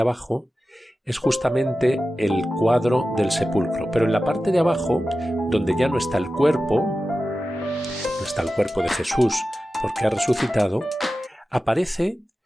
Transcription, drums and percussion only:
0, 0, Header, 1, 2, 480
1, 0, Start_track
1, 0, Key_signature, 0, "minor"
1, 0, Tempo, 425532
1, 1392, Time_signature, 4, 2, 24, 8
1, 12727, End_track
2, 0, Start_track
2, 0, Title_t, "Drums"
2, 9072, Note_on_c, 9, 42, 84
2, 9072, Note_on_c, 9, 49, 92
2, 9185, Note_off_c, 9, 42, 0
2, 9185, Note_off_c, 9, 49, 0
2, 9312, Note_on_c, 9, 42, 84
2, 9424, Note_off_c, 9, 42, 0
2, 9552, Note_on_c, 9, 42, 70
2, 9665, Note_off_c, 9, 42, 0
2, 9793, Note_on_c, 9, 42, 82
2, 9905, Note_off_c, 9, 42, 0
2, 10032, Note_on_c, 9, 39, 125
2, 10032, Note_on_c, 9, 42, 83
2, 10144, Note_off_c, 9, 39, 0
2, 10145, Note_off_c, 9, 42, 0
2, 10392, Note_on_c, 9, 42, 83
2, 10505, Note_off_c, 9, 42, 0
2, 10753, Note_on_c, 9, 42, 88
2, 10865, Note_off_c, 9, 42, 0
2, 10992, Note_on_c, 9, 42, 86
2, 11105, Note_off_c, 9, 42, 0
2, 11233, Note_on_c, 9, 42, 84
2, 11346, Note_off_c, 9, 42, 0
2, 11473, Note_on_c, 9, 42, 44
2, 11533, Note_off_c, 9, 42, 0
2, 11533, Note_on_c, 9, 42, 54
2, 11593, Note_off_c, 9, 42, 0
2, 11593, Note_on_c, 9, 42, 66
2, 11653, Note_off_c, 9, 42, 0
2, 11653, Note_on_c, 9, 42, 75
2, 11713, Note_off_c, 9, 42, 0
2, 11713, Note_on_c, 9, 39, 64
2, 11713, Note_on_c, 9, 42, 79
2, 11826, Note_off_c, 9, 39, 0
2, 11826, Note_off_c, 9, 42, 0
2, 11953, Note_on_c, 9, 42, 86
2, 12066, Note_off_c, 9, 42, 0
2, 12312, Note_on_c, 9, 42, 81
2, 12425, Note_off_c, 9, 42, 0
2, 12432, Note_on_c, 9, 39, 111
2, 12545, Note_off_c, 9, 39, 0
2, 12673, Note_on_c, 9, 42, 50
2, 12727, Note_off_c, 9, 42, 0
2, 12727, End_track
0, 0, End_of_file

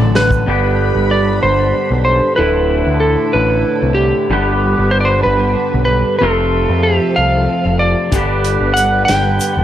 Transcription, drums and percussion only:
0, 0, Header, 1, 2, 480
1, 0, Start_track
1, 0, Tempo, 637620
1, 359, Time_signature, 6, 3, 24, 8
1, 7252, End_track
2, 0, Start_track
2, 0, Title_t, "Drums"
2, 116, Note_on_c, 9, 38, 101
2, 191, Note_off_c, 9, 38, 0
2, 230, Note_on_c, 9, 36, 91
2, 240, Note_on_c, 9, 82, 34
2, 306, Note_off_c, 9, 36, 0
2, 315, Note_off_c, 9, 82, 0
2, 6114, Note_on_c, 9, 42, 85
2, 6116, Note_on_c, 9, 36, 99
2, 6121, Note_on_c, 9, 82, 83
2, 6189, Note_off_c, 9, 42, 0
2, 6191, Note_off_c, 9, 36, 0
2, 6197, Note_off_c, 9, 82, 0
2, 6357, Note_on_c, 9, 42, 69
2, 6432, Note_off_c, 9, 42, 0
2, 6600, Note_on_c, 9, 42, 67
2, 6602, Note_on_c, 9, 82, 93
2, 6675, Note_off_c, 9, 42, 0
2, 6677, Note_off_c, 9, 82, 0
2, 6837, Note_on_c, 9, 42, 84
2, 6844, Note_on_c, 9, 38, 105
2, 6913, Note_off_c, 9, 42, 0
2, 6919, Note_off_c, 9, 38, 0
2, 7078, Note_on_c, 9, 82, 91
2, 7081, Note_on_c, 9, 42, 57
2, 7153, Note_off_c, 9, 82, 0
2, 7157, Note_off_c, 9, 42, 0
2, 7252, End_track
0, 0, End_of_file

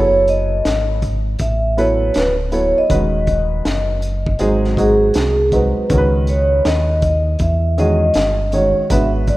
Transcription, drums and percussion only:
0, 0, Header, 1, 2, 480
1, 0, Start_track
1, 0, Tempo, 750000
1, 1857, Time_signature, 4, 2, 24, 8
1, 5991, End_track
2, 0, Start_track
2, 0, Title_t, "Drums"
2, 177, Note_on_c, 9, 42, 59
2, 241, Note_off_c, 9, 42, 0
2, 417, Note_on_c, 9, 38, 97
2, 418, Note_on_c, 9, 42, 70
2, 481, Note_off_c, 9, 38, 0
2, 482, Note_off_c, 9, 42, 0
2, 654, Note_on_c, 9, 42, 60
2, 655, Note_on_c, 9, 36, 76
2, 718, Note_off_c, 9, 42, 0
2, 719, Note_off_c, 9, 36, 0
2, 888, Note_on_c, 9, 42, 78
2, 894, Note_on_c, 9, 36, 83
2, 952, Note_off_c, 9, 42, 0
2, 958, Note_off_c, 9, 36, 0
2, 1139, Note_on_c, 9, 42, 60
2, 1203, Note_off_c, 9, 42, 0
2, 1370, Note_on_c, 9, 42, 79
2, 1381, Note_on_c, 9, 38, 98
2, 1434, Note_off_c, 9, 42, 0
2, 1445, Note_off_c, 9, 38, 0
2, 1612, Note_on_c, 9, 42, 73
2, 1676, Note_off_c, 9, 42, 0
2, 1855, Note_on_c, 9, 42, 97
2, 1856, Note_on_c, 9, 36, 115
2, 1919, Note_off_c, 9, 42, 0
2, 1920, Note_off_c, 9, 36, 0
2, 2093, Note_on_c, 9, 42, 64
2, 2096, Note_on_c, 9, 36, 81
2, 2157, Note_off_c, 9, 42, 0
2, 2160, Note_off_c, 9, 36, 0
2, 2338, Note_on_c, 9, 38, 93
2, 2338, Note_on_c, 9, 42, 71
2, 2402, Note_off_c, 9, 38, 0
2, 2402, Note_off_c, 9, 42, 0
2, 2574, Note_on_c, 9, 42, 65
2, 2638, Note_off_c, 9, 42, 0
2, 2729, Note_on_c, 9, 36, 93
2, 2793, Note_off_c, 9, 36, 0
2, 2809, Note_on_c, 9, 42, 76
2, 2873, Note_off_c, 9, 42, 0
2, 2972, Note_on_c, 9, 38, 33
2, 3036, Note_off_c, 9, 38, 0
2, 3054, Note_on_c, 9, 36, 77
2, 3061, Note_on_c, 9, 42, 63
2, 3118, Note_off_c, 9, 36, 0
2, 3125, Note_off_c, 9, 42, 0
2, 3289, Note_on_c, 9, 42, 78
2, 3299, Note_on_c, 9, 38, 97
2, 3353, Note_off_c, 9, 42, 0
2, 3363, Note_off_c, 9, 38, 0
2, 3533, Note_on_c, 9, 36, 87
2, 3533, Note_on_c, 9, 42, 73
2, 3597, Note_off_c, 9, 36, 0
2, 3597, Note_off_c, 9, 42, 0
2, 3774, Note_on_c, 9, 42, 100
2, 3776, Note_on_c, 9, 36, 114
2, 3838, Note_off_c, 9, 42, 0
2, 3840, Note_off_c, 9, 36, 0
2, 4014, Note_on_c, 9, 42, 64
2, 4078, Note_off_c, 9, 42, 0
2, 4257, Note_on_c, 9, 38, 99
2, 4257, Note_on_c, 9, 42, 66
2, 4321, Note_off_c, 9, 38, 0
2, 4321, Note_off_c, 9, 42, 0
2, 4493, Note_on_c, 9, 42, 65
2, 4496, Note_on_c, 9, 36, 76
2, 4557, Note_off_c, 9, 42, 0
2, 4560, Note_off_c, 9, 36, 0
2, 4729, Note_on_c, 9, 42, 76
2, 4734, Note_on_c, 9, 36, 87
2, 4793, Note_off_c, 9, 42, 0
2, 4798, Note_off_c, 9, 36, 0
2, 4980, Note_on_c, 9, 42, 64
2, 5044, Note_off_c, 9, 42, 0
2, 5209, Note_on_c, 9, 42, 77
2, 5219, Note_on_c, 9, 38, 95
2, 5273, Note_off_c, 9, 42, 0
2, 5283, Note_off_c, 9, 38, 0
2, 5453, Note_on_c, 9, 42, 70
2, 5517, Note_off_c, 9, 42, 0
2, 5696, Note_on_c, 9, 42, 106
2, 5697, Note_on_c, 9, 36, 124
2, 5760, Note_off_c, 9, 42, 0
2, 5761, Note_off_c, 9, 36, 0
2, 5935, Note_on_c, 9, 42, 67
2, 5938, Note_on_c, 9, 36, 77
2, 5991, Note_off_c, 9, 36, 0
2, 5991, Note_off_c, 9, 42, 0
2, 5991, End_track
0, 0, End_of_file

